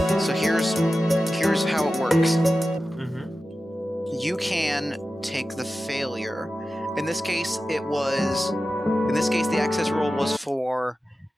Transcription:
0.00 0.76 E3 medium
0.00 0.42 A3 medium
0.00 2.75 A3 medium
0.00 2.74 E4 medium
0.00 1.76 F#4 medium
0.00 2.75 F#4 medium
0.00 1.09 C#5 medium
0.00 2.75 C#5 medium
0.09 1.43 G3 medium
0.09 closed hi-hat medium
0.09 shaker soft
0.26 closed hi-hat soft
0.26 shaker soft
0.43 3.36 A3 medium
0.43 shaker medium
0.59 closed hi-hat soft
0.59 shaker soft
0.76 2.11 E3 medium
0.76 closed hi-hat medium
0.76 shaker soft
0.93 closed hi-hat soft
0.93 shaker soft
1.10 2.44 C#5 medium
1.10 shaker medium
1.27 closed hi-hat soft
1.27 shaker soft
1.43 3.36 G3 medium
1.43 closed hi-hat medium
1.43 shaker soft
1.61 closed hi-hat soft
1.61 shaker soft
1.77 2.85 F#4 medium
1.77 shaker medium
1.94 closed hi-hat soft
1.94 shaker soft
2.11 3.36 E3 medium
2.11 cross-stick medium
2.11 closed hi-hat medium
2.11 shaker soft
2.28 closed hi-hat soft
2.28 shaker soft
2.45 3.35 C#5 medium
2.45 shaker medium
2.62 closed hi-hat soft
2.62 shaker soft
2.79 8.14 G2 medium
2.79 10.37 A3 medium
2.79 8.14 E4 medium
2.79 8.14 G4 medium
2.79 10.37 C#5 medium
2.79 10.37 B5 medium
3.13 shaker medium
3.45 5.10 B4 loud
4.48 shaker medium
4.82 shaker soft
5.16 shaker medium
5.33 shaker soft
5.50 shaker soft
5.67 shaker soft
5.83 shaker medium
6.00 shaker soft
6.17 shaker soft
6.34 shaker soft
6.51 shaker medium
6.68 shaker soft
6.85 shaker soft
7.01 shaker soft
7.19 shaker medium
7.35 shaker soft
7.51 8.02 A4 medium
7.51 shaker soft
7.69 shaker soft
7.86 shaker medium
8.01 8.52 C#5 medium
8.01 shaker soft
8.18 10.37 G2 medium
8.18 9.52 G3 medium
8.18 10.37 D4 medium
8.18 10.37 F#4 medium
8.18 9.18 F#4 medium
8.18 shaker soft
8.37 shaker soft
8.52 9.85 D4 soft
8.52 9.55 B4 medium
8.52 shaker medium
8.70 shaker soft
8.86 10.20 A3 medium
8.86 shaker soft
9.04 shaker soft
9.19 10.37 F#4 medium
9.37 shaker medium
9.53 10.37 G3 medium
9.53 10.20 A4 medium
9.53 shaker soft
9.71 shaker soft
9.87 10.37 D4 medium
9.87 shaker medium
10.05 shaker soft
10.21 10.37 A3 medium
10.21 10.37 A4 medium
10.21 shaker soft

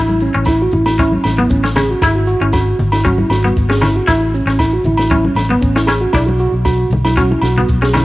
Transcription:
0.00 0.28 A1 medium
0.00 0.15 E4 medium
0.00 0.20 E4 medium
0.08 high conga medium
0.08 maracas soft
0.20 0.46 C#4 medium
0.20 maracas medium
0.33 0.67 A1 medium
0.33 0.55 C#4 medium
0.33 maracas soft
0.45 0.61 E4 medium
0.45 kick medium
0.45 snare medium
0.45 low agogo medium
0.45 maracas medium
0.59 0.73 F#4 medium
0.59 maracas soft
0.71 1.16 A1 medium
0.71 0.98 E4 medium
0.71 low conga medium
0.71 maracas medium
0.85 snare medium
0.85 low agogo medium
0.85 maracas soft
0.97 1.20 C#4 medium
0.97 1.12 E4 medium
0.97 kick medium
0.97 snare soft
0.97 high conga medium
0.97 maracas medium
1.12 1.37 C#4 medium
1.12 high conga medium
1.12 maracas soft
1.23 1.46 A1 medium
1.23 snare medium
1.23 low agogo medium
1.23 maracas medium
1.37 1.50 B3 medium
1.37 1.59 B3 medium
1.37 high conga medium
1.37 maracas soft
1.50 1.93 A1 medium
1.50 1.63 C#4 medium
1.50 kick medium
1.50 maracas medium
1.64 1.74 C#4 medium
1.64 snare medium
1.75 1.97 C#4 medium
1.75 1.89 G#4 medium
1.75 snare medium
1.75 low conga medium
1.75 low agogo medium
1.75 maracas medium
1.89 2.02 F#4 medium
1.89 maracas soft
2.02 2.34 G#1 medium
2.02 2.15 E4 medium
2.02 2.23 E4 medium
2.02 kick loud
2.02 snare medium
2.02 low agogo medium
2.02 maracas medium
2.15 2.26 F#4 medium
2.15 maracas soft
2.27 2.40 F#4 medium
2.27 maracas medium
2.41 2.72 G#1 medium
2.41 2.62 C#4 medium
2.41 2.52 E4 medium
2.41 maracas soft
2.52 2.78 F#4 medium
2.52 kick medium
2.52 snare medium
2.52 low agogo medium
2.52 maracas medium
2.67 maracas soft
2.79 3.22 G#1 medium
2.79 low conga medium
2.79 maracas medium
2.92 3.04 E4 medium
2.92 snare medium
2.92 low agogo medium
2.92 maracas soft
3.05 3.25 C#4 medium
3.05 3.18 F#4 medium
3.05 kick medium
3.05 high conga medium
3.05 maracas medium
3.18 3.30 E4 medium
3.18 high conga medium
3.18 maracas soft
3.30 3.51 G#1 medium
3.30 3.55 F#4 medium
3.30 snare medium
3.30 low agogo medium
3.30 maracas medium
3.44 3.65 B3 medium
3.44 high conga medium
3.44 maracas soft
3.56 3.99 G#1 medium
3.56 kick medium
3.56 maracas medium
3.69 3.80 C#4 medium
3.69 3.81 G#4 medium
3.69 snare medium
3.81 4.03 C#4 medium
3.81 3.95 E4 medium
3.81 snare medium
3.81 low conga medium
3.81 low agogo medium
3.81 maracas medium
3.96 4.07 F#4 medium
3.96 maracas soft
4.07 4.41 A1 medium
4.07 4.28 E4 medium
4.07 4.33 E4 medium
4.07 kick loud
4.07 snare medium
4.07 low agogo medium
4.07 maracas medium
4.23 maracas soft
4.34 4.59 C#4 medium
4.34 maracas medium
4.46 4.78 A1 medium
4.46 4.68 C#4 medium
4.46 snare soft
4.46 maracas soft
4.59 4.72 E4 medium
4.59 kick medium
4.59 snare medium
4.59 low agogo medium
4.59 maracas medium
4.73 4.85 F#4 medium
4.73 maracas soft
4.84 5.27 A1 medium
4.84 5.09 E4 medium
4.84 low conga medium
4.84 maracas medium
4.97 snare medium
4.97 low agogo medium
4.97 maracas soft
5.09 5.32 C#4 medium
5.09 5.24 E4 medium
5.09 kick medium
5.09 high conga medium
5.09 maracas medium
5.23 5.49 C#4 medium
5.23 high conga medium
5.23 maracas soft
5.35 5.57 A1 medium
5.35 snare medium
5.35 low agogo medium
5.35 maracas medium
5.49 5.61 B3 medium
5.49 5.71 B3 medium
5.49 high conga medium
5.49 maracas soft
5.62 6.05 A1 medium
5.62 5.75 C#4 medium
5.62 kick medium
5.62 maracas medium
5.76 5.86 C#4 medium
5.76 5.87 E4 medium
5.76 snare medium
5.87 6.09 C#4 medium
5.87 6.00 G#4 medium
5.87 snare medium
5.87 low agogo medium
5.87 maracas medium
6.01 6.13 F#4 medium
6.01 maracas soft
6.13 6.46 B1 medium
6.13 6.35 D4 medium
6.13 6.26 E4 medium
6.13 kick medium
6.13 snare medium
6.13 low agogo medium
6.13 maracas medium
6.26 6.38 F#4 medium
6.26 high conga medium
6.26 maracas soft
6.39 6.53 F#4 medium
6.39 maracas medium
6.52 6.84 B1 medium
6.52 maracas soft
6.65 6.90 F#4 medium
6.65 kick medium
6.65 snare medium
6.65 low agogo medium
6.65 maracas medium
6.78 maracas soft
6.90 7.33 B1 medium
6.90 high conga medium
6.90 low conga medium
6.90 maracas medium
7.04 7.16 E4 medium
7.04 snare medium
7.04 low agogo medium
7.04 maracas soft
7.16 7.38 C#4 medium
7.16 7.30 F#4 medium
7.16 kick medium
7.16 snare soft
7.16 high conga medium
7.16 maracas medium
7.31 7.42 E4 medium
7.31 high conga medium
7.31 maracas soft
7.42 7.64 B1 medium
7.42 7.68 F#4 medium
7.42 snare medium
7.42 low agogo medium
7.42 maracas medium
7.56 7.78 B3 medium
7.56 high conga medium
7.56 low conga medium
7.56 maracas soft
7.68 8.04 B1 medium
7.68 kick medium
7.68 maracas medium
7.82 7.92 C#4 medium
7.82 7.94 G#4 medium
7.82 snare medium
7.82 maracas soft
7.94 8.04 C#4 medium
7.94 8.04 E4 medium
7.94 snare medium
7.94 low conga medium
7.94 low agogo medium
7.94 maracas medium

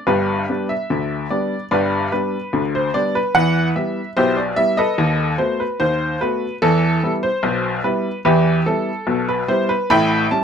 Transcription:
0.07 0.42 G1 medium
0.07 0.42 G2 medium
0.07 0.48 D4 medium
0.07 0.66 G4 medium
0.07 0.66 B4 medium
0.49 0.72 G3 soft
0.49 0.72 B3 soft
0.49 0.72 D4 soft
0.69 1.28 E5 medium
0.90 1.25 D2 medium
0.90 1.25 D3 medium
1.30 1.53 G3 soft
1.30 1.53 B3 soft
1.30 1.54 D4 soft
1.30 1.63 D5 medium
1.71 2.06 G1 medium
1.71 2.06 G2 medium
1.71 2.10 G4 medium
1.71 2.10 B4 medium
1.71 2.10 D5 medium
2.12 2.35 G3 soft
2.12 2.35 B3 soft
2.12 2.35 D4 soft
2.12 2.61 B4 medium
2.53 2.88 D2 medium
2.53 2.88 D3 medium
2.75 2.95 C5 medium
2.94 3.17 G3 soft
2.94 3.17 B3 soft
2.94 3.17 D4 soft
2.94 3.15 D5 medium
3.15 3.34 B4 medium
3.35 3.70 E2 medium
3.35 3.70 E3 medium
3.35 3.74 B4 medium
3.35 3.68 F#5 loud
3.76 3.98 G3 soft
3.76 3.99 B3 soft
3.76 3.99 E4 soft
3.76 4.09 E5 medium
4.17 4.52 B1 medium
4.17 4.52 B2 medium
4.17 4.36 E4 medium
4.17 4.36 G4 medium
4.17 4.37 C5 medium
4.37 4.57 D5 medium
4.56 4.80 G3 soft
4.56 4.80 B3 soft
4.56 4.80 E4 soft
4.56 4.77 E5 medium
4.77 5.36 A4 medium
4.77 5.35 B4 medium
4.77 5.27 D#5 medium
4.98 5.33 D#2 medium
4.98 5.33 D#3 medium
5.38 5.61 A3 soft
5.38 5.61 B3 soft
5.38 5.62 F#4 soft
5.38 5.59 C5 medium
5.60 5.80 B4 medium
5.80 6.15 D#2 medium
5.80 6.15 D#3 medium
5.80 6.19 C5 medium
6.21 6.44 A3 soft
6.21 6.44 B3 soft
6.21 6.45 F#4 medium
6.21 6.54 B4 medium
6.62 6.97 E2 medium
6.62 6.97 E3 medium
6.62 7.11 A4 loud
7.03 7.25 G3 soft
7.03 7.26 B3 soft
7.03 7.26 E4 soft
7.23 7.72 C5 medium
7.43 7.78 B1 medium
7.43 7.78 B2 medium
7.84 8.07 G3 soft
7.84 8.07 B3 soft
7.84 8.07 E4 soft
7.84 8.17 B4 medium
8.25 8.60 E2 medium
8.25 8.60 E3 medium
8.25 8.64 E4 medium
8.25 8.64 G4 medium
8.25 8.58 B4 medium
8.66 8.89 G3 soft
8.66 8.89 B3 soft
8.66 8.89 E4 soft
8.66 9.24 A4 medium
9.07 9.42 B1 medium
9.07 9.42 B2 medium
9.29 9.49 B4 medium
9.48 9.71 G3 medium
9.48 9.71 B3 soft
9.48 9.71 E4 medium
9.48 9.69 C5 medium
9.69 9.89 B4 medium
9.90 10.24 A1 medium
9.90 10.24 A2 medium
9.90 10.28 E5 medium
9.90 10.28 G5 medium
9.90 10.22 B5 loud
10.31 10.43 G3 soft
10.31 10.43 C#4 soft
10.31 10.43 E4 soft
10.31 10.43 A5 medium

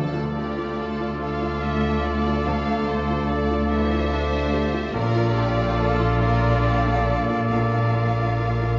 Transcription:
0.00 2.42 D2 medium
0.00 4.89 D2 medium
0.00 1.17 D3 loud
0.00 4.90 A3 medium
0.00 4.89 D4 medium
0.00 3.66 F4 medium
0.00 0.35 A4 medium
0.00 4.89 A4 medium
0.00 1.17 D5 medium
0.00 4.90 D5 medium
0.00 4.89 F5 medium
0.14 0.50 F4 medium
0.35 0.80 G4 medium
0.35 0.71 A4 medium
0.57 0.92 F4 medium
0.80 1.13 A4 medium
0.80 1.22 A4 medium
1.00 1.33 F4 medium
1.21 1.55 A4 medium
1.21 3.67 A4 medium
1.21 1.62 F5 medium
1.42 1.75 F4 medium
1.63 1.96 A4 medium
1.63 2.05 E5 medium
1.85 2.18 A3 medium
2.05 2.39 A4 medium
2.05 2.47 D5 medium
2.27 2.59 F4 medium
2.46 4.90 D2 medium
2.46 2.88 F5 medium
2.68 3.01 A3 medium
2.88 3.22 A4 medium
2.88 3.29 C5 medium
3.09 3.42 F4 medium
3.28 3.63 A4 medium
3.28 3.70 D5 medium
3.51 3.83 F4 medium
3.70 4.11 E3 loud
3.70 4.04 A4 medium
3.70 4.94 C5 medium
3.70 4.93 E5 medium
3.94 4.25 F4 medium
4.12 4.53 D4 medium
4.12 4.45 A4 medium
4.33 4.65 A3 medium
4.53 4.94 G4 medium
4.53 4.86 A4 medium
4.74 4.94 F4 medium
4.93 7.47 A#1 medium
4.93 8.79 A#1 loud
4.93 8.79 A#2 loud
4.93 8.79 A#3 loud
4.93 8.79 D4 medium
4.93 7.50 F4 loud
4.93 8.79 A4 medium
4.93 5.35 A#4 loud
4.93 6.19 D5 loud
4.93 8.79 D5 medium
4.93 8.79 F5 loud
5.15 5.49 F4 medium
5.35 5.78 G4 medium
5.35 5.70 A4 medium
5.57 5.91 D5 medium
5.77 6.20 A4 medium
5.77 6.12 A4 medium
6.00 6.20 F4 medium
6.19 6.56 F4 medium
6.19 6.62 A#4 medium
6.19 7.48 D5 medium
6.43 6.77 D5 medium
6.63 7.07 G4 medium
6.63 6.99 A4 medium
6.86 7.20 D4 medium
7.07 7.42 A4 medium
7.07 7.51 A4 medium
7.29 7.64 F4 medium
7.50 8.79 A#1 medium
7.50 8.79 F4 medium
7.50 8.79 A#4 medium
7.50 8.79 F5 medium
7.75 8.09 D4 soft
7.95 8.30 F4 medium
8.18 8.53 D5 medium
8.39 8.60 F4 soft
8.62 8.79 F4 soft

